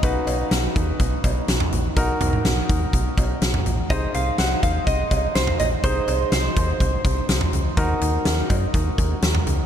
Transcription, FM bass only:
0, 0, Header, 1, 2, 480
1, 0, Start_track
1, 0, Tempo, 483871
1, 31, Time_signature, 4, 2, 24, 8
1, 9581, End_track
2, 0, Start_track
2, 0, Title_t, "FM bass"
2, 0, Program_c, 0, 39
2, 30, Note_on_c, 0, 35, 112
2, 198, Note_off_c, 0, 35, 0
2, 270, Note_on_c, 0, 35, 93
2, 438, Note_off_c, 0, 35, 0
2, 510, Note_on_c, 0, 35, 111
2, 678, Note_off_c, 0, 35, 0
2, 754, Note_on_c, 0, 39, 99
2, 921, Note_off_c, 0, 39, 0
2, 989, Note_on_c, 0, 35, 102
2, 1158, Note_off_c, 0, 35, 0
2, 1230, Note_on_c, 0, 35, 103
2, 1399, Note_off_c, 0, 35, 0
2, 1470, Note_on_c, 0, 35, 105
2, 1639, Note_off_c, 0, 35, 0
2, 1712, Note_on_c, 0, 34, 94
2, 1879, Note_off_c, 0, 34, 0
2, 1951, Note_on_c, 0, 35, 107
2, 2119, Note_off_c, 0, 35, 0
2, 2191, Note_on_c, 0, 35, 108
2, 2359, Note_off_c, 0, 35, 0
2, 2431, Note_on_c, 0, 35, 112
2, 2599, Note_off_c, 0, 35, 0
2, 2674, Note_on_c, 0, 39, 90
2, 2841, Note_off_c, 0, 39, 0
2, 2909, Note_on_c, 0, 35, 99
2, 3078, Note_off_c, 0, 35, 0
2, 3150, Note_on_c, 0, 35, 103
2, 3318, Note_off_c, 0, 35, 0
2, 3390, Note_on_c, 0, 35, 103
2, 3558, Note_off_c, 0, 35, 0
2, 3631, Note_on_c, 0, 34, 93
2, 3799, Note_off_c, 0, 34, 0
2, 3870, Note_on_c, 0, 36, 110
2, 4038, Note_off_c, 0, 36, 0
2, 4111, Note_on_c, 0, 36, 109
2, 4279, Note_off_c, 0, 36, 0
2, 4352, Note_on_c, 0, 36, 105
2, 4520, Note_off_c, 0, 36, 0
2, 4593, Note_on_c, 0, 39, 89
2, 4760, Note_off_c, 0, 39, 0
2, 4830, Note_on_c, 0, 36, 103
2, 4998, Note_off_c, 0, 36, 0
2, 5071, Note_on_c, 0, 36, 97
2, 5239, Note_off_c, 0, 36, 0
2, 5310, Note_on_c, 0, 36, 101
2, 5479, Note_off_c, 0, 36, 0
2, 5551, Note_on_c, 0, 34, 96
2, 5719, Note_off_c, 0, 34, 0
2, 5790, Note_on_c, 0, 36, 108
2, 5958, Note_off_c, 0, 36, 0
2, 6031, Note_on_c, 0, 36, 100
2, 6199, Note_off_c, 0, 36, 0
2, 6270, Note_on_c, 0, 36, 106
2, 6438, Note_off_c, 0, 36, 0
2, 6513, Note_on_c, 0, 39, 104
2, 6680, Note_off_c, 0, 39, 0
2, 6750, Note_on_c, 0, 36, 101
2, 6918, Note_off_c, 0, 36, 0
2, 6990, Note_on_c, 0, 36, 105
2, 7158, Note_off_c, 0, 36, 0
2, 7231, Note_on_c, 0, 36, 101
2, 7399, Note_off_c, 0, 36, 0
2, 7470, Note_on_c, 0, 37, 92
2, 7638, Note_off_c, 0, 37, 0
2, 7710, Note_on_c, 0, 39, 114
2, 7878, Note_off_c, 0, 39, 0
2, 7951, Note_on_c, 0, 39, 104
2, 8119, Note_off_c, 0, 39, 0
2, 8190, Note_on_c, 0, 39, 106
2, 8358, Note_off_c, 0, 39, 0
2, 8433, Note_on_c, 0, 42, 100
2, 8600, Note_off_c, 0, 42, 0
2, 8670, Note_on_c, 0, 39, 104
2, 8838, Note_off_c, 0, 39, 0
2, 8911, Note_on_c, 0, 39, 100
2, 9079, Note_off_c, 0, 39, 0
2, 9151, Note_on_c, 0, 39, 106
2, 9319, Note_off_c, 0, 39, 0
2, 9391, Note_on_c, 0, 37, 93
2, 9559, Note_off_c, 0, 37, 0
2, 9581, End_track
0, 0, End_of_file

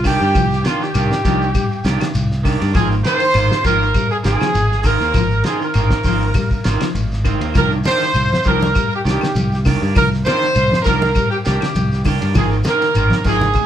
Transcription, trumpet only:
0, 0, Header, 1, 2, 480
1, 0, Start_track
1, 0, Key_signature, -3, "minor"
1, 0, Tempo, 600000
1, 280, Time_signature, 4, 2, 24, 8
1, 10923, End_track
2, 0, Start_track
2, 0, Title_t, "Trumpet"
2, 0, Program_c, 0, 56
2, 57, Note_on_c, 0, 67, 90
2, 542, Note_on_c, 0, 65, 79
2, 554, Note_off_c, 0, 67, 0
2, 662, Note_on_c, 0, 67, 82
2, 674, Note_off_c, 0, 65, 0
2, 1613, Note_off_c, 0, 67, 0
2, 2205, Note_on_c, 0, 68, 79
2, 2312, Note_off_c, 0, 68, 0
2, 2448, Note_on_c, 0, 72, 109
2, 2891, Note_off_c, 0, 72, 0
2, 2927, Note_on_c, 0, 70, 94
2, 3265, Note_off_c, 0, 70, 0
2, 3284, Note_on_c, 0, 68, 76
2, 3334, Note_off_c, 0, 68, 0
2, 3411, Note_on_c, 0, 68, 91
2, 3889, Note_on_c, 0, 70, 94
2, 3901, Note_off_c, 0, 68, 0
2, 4363, Note_off_c, 0, 70, 0
2, 4375, Note_on_c, 0, 68, 83
2, 4487, Note_off_c, 0, 68, 0
2, 4494, Note_on_c, 0, 70, 80
2, 5419, Note_off_c, 0, 70, 0
2, 6064, Note_on_c, 0, 70, 85
2, 6166, Note_off_c, 0, 70, 0
2, 6298, Note_on_c, 0, 72, 110
2, 6790, Note_on_c, 0, 70, 94
2, 6802, Note_off_c, 0, 72, 0
2, 7145, Note_off_c, 0, 70, 0
2, 7169, Note_on_c, 0, 67, 70
2, 7210, Note_off_c, 0, 67, 0
2, 7282, Note_on_c, 0, 67, 74
2, 7710, Note_off_c, 0, 67, 0
2, 7974, Note_on_c, 0, 70, 87
2, 8080, Note_off_c, 0, 70, 0
2, 8199, Note_on_c, 0, 72, 107
2, 8649, Note_off_c, 0, 72, 0
2, 8655, Note_on_c, 0, 70, 86
2, 9010, Note_off_c, 0, 70, 0
2, 9041, Note_on_c, 0, 67, 72
2, 9094, Note_off_c, 0, 67, 0
2, 9162, Note_on_c, 0, 67, 74
2, 9610, Note_off_c, 0, 67, 0
2, 9905, Note_on_c, 0, 68, 79
2, 10008, Note_off_c, 0, 68, 0
2, 10138, Note_on_c, 0, 70, 89
2, 10578, Note_off_c, 0, 70, 0
2, 10611, Note_on_c, 0, 68, 87
2, 10923, Note_off_c, 0, 68, 0
2, 10923, End_track
0, 0, End_of_file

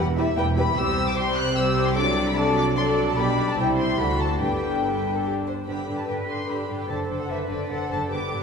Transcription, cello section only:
0, 0, Header, 1, 2, 480
1, 0, Start_track
1, 0, Key_signature, 1, "major"
1, 0, Tempo, 400802
1, 923, Time_signature, 3, 2, 24, 8
1, 4285, Tempo, 420168
1, 6685, Tempo, 406504
1, 9931, End_track
2, 0, Start_track
2, 0, Title_t, "Cello section"
2, 0, Program_c, 0, 48
2, 0, Note_on_c, 0, 40, 80
2, 389, Note_off_c, 0, 40, 0
2, 449, Note_on_c, 0, 40, 72
2, 869, Note_off_c, 0, 40, 0
2, 919, Note_on_c, 0, 48, 80
2, 3750, Note_off_c, 0, 48, 0
2, 3802, Note_on_c, 0, 47, 74
2, 4286, Note_off_c, 0, 47, 0
2, 4286, Note_on_c, 0, 48, 68
2, 4748, Note_off_c, 0, 48, 0
2, 4753, Note_on_c, 0, 38, 65
2, 5226, Note_off_c, 0, 38, 0
2, 5231, Note_on_c, 0, 43, 63
2, 6449, Note_off_c, 0, 43, 0
2, 6678, Note_on_c, 0, 67, 48
2, 7127, Note_off_c, 0, 67, 0
2, 7161, Note_on_c, 0, 71, 47
2, 7632, Note_off_c, 0, 71, 0
2, 7645, Note_on_c, 0, 67, 44
2, 8116, Note_on_c, 0, 69, 47
2, 8124, Note_off_c, 0, 67, 0
2, 8601, Note_off_c, 0, 69, 0
2, 8604, Note_on_c, 0, 71, 51
2, 9081, Note_on_c, 0, 69, 49
2, 9087, Note_off_c, 0, 71, 0
2, 9565, Note_off_c, 0, 69, 0
2, 9567, Note_on_c, 0, 67, 55
2, 9931, Note_off_c, 0, 67, 0
2, 9931, End_track
0, 0, End_of_file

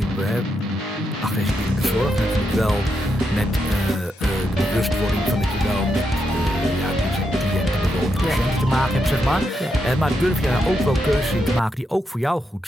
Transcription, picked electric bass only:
0, 0, Header, 1, 2, 480
1, 0, Start_track
1, 0, Key_signature, -3, "minor"
1, 0, Tempo, 344234
1, 155, Time_signature, 4, 2, 24, 8
1, 16164, End_track
2, 0, Start_track
2, 0, Title_t, "Picked electric bass"
2, 0, Program_c, 0, 34
2, 0, Note_on_c, 0, 34, 86
2, 142, Note_off_c, 0, 34, 0
2, 2087, Note_on_c, 0, 24, 96
2, 2305, Note_off_c, 0, 24, 0
2, 2325, Note_on_c, 0, 24, 85
2, 2543, Note_off_c, 0, 24, 0
2, 2565, Note_on_c, 0, 30, 100
2, 2783, Note_off_c, 0, 30, 0
2, 2806, Note_on_c, 0, 24, 83
2, 3023, Note_off_c, 0, 24, 0
2, 3044, Note_on_c, 0, 32, 98
2, 3262, Note_off_c, 0, 32, 0
2, 3279, Note_on_c, 0, 27, 103
2, 3500, Note_off_c, 0, 27, 0
2, 3519, Note_on_c, 0, 24, 82
2, 3739, Note_off_c, 0, 24, 0
2, 3756, Note_on_c, 0, 24, 103
2, 3978, Note_off_c, 0, 24, 0
2, 3993, Note_on_c, 0, 27, 97
2, 4216, Note_off_c, 0, 27, 0
2, 4238, Note_on_c, 0, 24, 88
2, 4458, Note_off_c, 0, 24, 0
2, 4467, Note_on_c, 0, 24, 97
2, 4692, Note_off_c, 0, 24, 0
2, 4727, Note_on_c, 0, 24, 90
2, 4942, Note_off_c, 0, 24, 0
2, 4958, Note_on_c, 0, 27, 101
2, 5171, Note_off_c, 0, 27, 0
2, 5180, Note_on_c, 0, 24, 94
2, 5407, Note_off_c, 0, 24, 0
2, 5908, Note_on_c, 0, 24, 100
2, 6131, Note_off_c, 0, 24, 0
2, 6158, Note_on_c, 0, 24, 84
2, 6377, Note_off_c, 0, 24, 0
2, 6386, Note_on_c, 0, 30, 102
2, 6610, Note_off_c, 0, 30, 0
2, 6623, Note_on_c, 0, 24, 84
2, 6848, Note_off_c, 0, 24, 0
2, 6867, Note_on_c, 0, 32, 99
2, 7090, Note_off_c, 0, 32, 0
2, 7107, Note_on_c, 0, 27, 96
2, 7322, Note_off_c, 0, 27, 0
2, 7330, Note_on_c, 0, 24, 81
2, 7561, Note_off_c, 0, 24, 0
2, 7581, Note_on_c, 0, 24, 97
2, 7807, Note_off_c, 0, 24, 0
2, 7825, Note_on_c, 0, 27, 92
2, 8049, Note_off_c, 0, 27, 0
2, 8061, Note_on_c, 0, 24, 85
2, 8286, Note_off_c, 0, 24, 0
2, 8294, Note_on_c, 0, 24, 102
2, 8523, Note_off_c, 0, 24, 0
2, 8536, Note_on_c, 0, 27, 102
2, 8987, Note_off_c, 0, 27, 0
2, 9019, Note_on_c, 0, 30, 97
2, 9692, Note_off_c, 0, 30, 0
2, 9751, Note_on_c, 0, 24, 98
2, 9972, Note_off_c, 0, 24, 0
2, 9993, Note_on_c, 0, 24, 82
2, 10207, Note_off_c, 0, 24, 0
2, 10216, Note_on_c, 0, 30, 102
2, 10444, Note_off_c, 0, 30, 0
2, 10473, Note_on_c, 0, 24, 90
2, 10693, Note_off_c, 0, 24, 0
2, 10704, Note_on_c, 0, 32, 93
2, 10928, Note_off_c, 0, 32, 0
2, 10946, Note_on_c, 0, 27, 103
2, 11170, Note_off_c, 0, 27, 0
2, 11200, Note_on_c, 0, 24, 82
2, 11413, Note_off_c, 0, 24, 0
2, 11422, Note_on_c, 0, 24, 100
2, 11647, Note_off_c, 0, 24, 0
2, 11676, Note_on_c, 0, 27, 95
2, 11895, Note_off_c, 0, 27, 0
2, 11917, Note_on_c, 0, 24, 89
2, 12136, Note_off_c, 0, 24, 0
2, 12156, Note_on_c, 0, 24, 104
2, 12375, Note_off_c, 0, 24, 0
2, 12413, Note_on_c, 0, 24, 88
2, 12625, Note_off_c, 0, 24, 0
2, 12636, Note_on_c, 0, 27, 108
2, 12856, Note_off_c, 0, 27, 0
2, 12875, Note_on_c, 0, 24, 102
2, 13095, Note_off_c, 0, 24, 0
2, 13586, Note_on_c, 0, 24, 98
2, 13811, Note_off_c, 0, 24, 0
2, 13857, Note_on_c, 0, 24, 91
2, 14069, Note_off_c, 0, 24, 0
2, 14089, Note_on_c, 0, 30, 107
2, 14304, Note_off_c, 0, 30, 0
2, 14333, Note_on_c, 0, 24, 83
2, 14547, Note_off_c, 0, 24, 0
2, 14561, Note_on_c, 0, 32, 96
2, 14781, Note_off_c, 0, 32, 0
2, 14810, Note_on_c, 0, 27, 103
2, 15026, Note_off_c, 0, 27, 0
2, 15053, Note_on_c, 0, 24, 84
2, 15264, Note_off_c, 0, 24, 0
2, 15272, Note_on_c, 0, 24, 106
2, 15497, Note_off_c, 0, 24, 0
2, 15521, Note_on_c, 0, 27, 97
2, 15742, Note_off_c, 0, 27, 0
2, 15778, Note_on_c, 0, 24, 85
2, 15992, Note_off_c, 0, 24, 0
2, 16019, Note_on_c, 0, 24, 98
2, 16164, Note_off_c, 0, 24, 0
2, 16164, End_track
0, 0, End_of_file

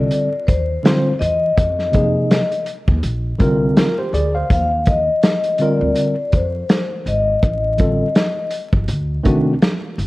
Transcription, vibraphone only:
0, 0, Header, 1, 2, 480
1, 0, Start_track
1, 0, Tempo, 731707
1, 1034, Time_signature, 4, 2, 24, 8
1, 6604, End_track
2, 0, Start_track
2, 0, Title_t, "Vibraphone"
2, 0, Program_c, 0, 11
2, 0, Note_on_c, 0, 74, 87
2, 307, Note_on_c, 0, 72, 85
2, 324, Note_off_c, 0, 74, 0
2, 782, Note_on_c, 0, 75, 83
2, 805, Note_off_c, 0, 72, 0
2, 1722, Note_off_c, 0, 75, 0
2, 2969, Note_on_c, 0, 77, 103
2, 3200, Note_on_c, 0, 75, 99
2, 3208, Note_off_c, 0, 77, 0
2, 3688, Note_on_c, 0, 74, 90
2, 3691, Note_off_c, 0, 75, 0
2, 4135, Note_off_c, 0, 74, 0
2, 4168, Note_on_c, 0, 72, 85
2, 4643, Note_on_c, 0, 75, 83
2, 4655, Note_off_c, 0, 72, 0
2, 5572, Note_off_c, 0, 75, 0
2, 6604, End_track
0, 0, End_of_file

